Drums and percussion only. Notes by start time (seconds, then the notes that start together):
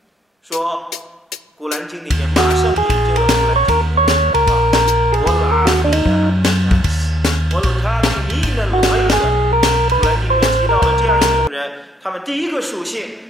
0.52 closed hi-hat
0.92 closed hi-hat
1.32 closed hi-hat
1.72 closed hi-hat
2.10 kick, ride
2.36 snare, ride
2.50 hi-hat pedal
2.76 ride
2.89 kick, ride
3.16 ride
3.29 snare, hi-hat pedal, ride
3.68 kick, ride
4.08 snare, hi-hat pedal, ride
4.35 ride
4.47 kick, ride
4.73 snare, ride
4.87 hi-hat pedal
5.14 ride
5.26 kick, ride
5.67 snare, hi-hat pedal, ride
5.93 ride
6.06 kick
6.45 snare, hi-hat pedal, ride
6.71 kick, ride
6.84 kick, ride
7.24 snare, hi-hat pedal, ride
7.51 ride
7.63 kick, ride
8.03 snare, hi-hat pedal, ride
8.30 ride
8.43 kick, ride
8.83 snare, hi-hat pedal, ride
9.10 snare, ride
9.63 snare, hi-hat pedal, ride
9.89 ride
10.03 kick, ride
10.42 snare, hi-hat pedal, ride
10.82 kick, ride
11.21 snare, hi-hat pedal, ride